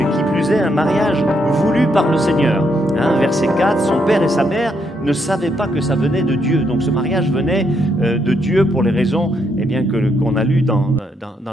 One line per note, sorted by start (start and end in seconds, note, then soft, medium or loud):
0.03 1.95 C3 medium
0.03 3.86 D#3 medium
0.03 0.70 G3 medium
0.03 1.95 A3 medium
0.03 0.70 C4 medium
0.03 0.71 D4 medium
0.03 0.71 D#4 medium
0.03 0.72 A4 medium
0.03 1.95 D5 medium
0.85 1.19 G3 medium
0.85 1.20 C4 medium
0.85 1.20 D4 medium
0.85 1.20 D#4 medium
0.85 1.21 A4 medium
1.27 1.94 G3 medium
1.27 1.95 C4 medium
1.27 1.97 D4 medium
1.27 1.96 D#4 medium
1.27 1.97 A4 medium
1.95 3.88 F3 medium
1.95 2.84 G3 medium
1.95 2.85 C4 medium
1.95 2.85 D#4 medium
1.95 2.86 F4 medium
1.95 4.42 G4 medium
1.95 2.04 A4 medium
1.95 3.87 A#4 medium
2.05 2.89 A#4 medium
3.05 3.39 G3 medium
3.05 3.40 C4 medium
3.05 3.40 D#4 medium
3.05 3.41 F4 medium
3.05 3.41 C5 medium
3.47 3.87 G3 medium
3.47 3.88 C4 medium
3.47 3.90 D#4 medium
3.47 3.89 F4 medium
3.47 3.56 B4 medium
3.57 3.94 C5 medium
3.88 4.33 G3 medium
3.88 6.62 A3 medium
3.88 3.96 C4 medium
3.88 4.34 E4 medium
3.88 4.34 F4 medium
3.88 4.35 A4 loud
3.95 4.37 C#4 medium
4.45 8.81 D3 medium
4.45 6.63 C4 medium
4.45 8.81 F4 medium
6.65 8.83 G3 medium
6.65 8.83 A#3 medium
8.85 10.99 C3 medium
8.85 10.99 A3 medium
8.85 10.99 D4 medium
8.85 10.99 D#4 medium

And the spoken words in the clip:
Et qui plus est, un mariage voulu par le Seigneur. Hein, verset 4, son père et sa mère ne savaient pas que ça venait de Dieu. Donc ce mariage venait euh, de Dieu pour les raisons eh bien, que, qu'on a lues dans, euh, dans,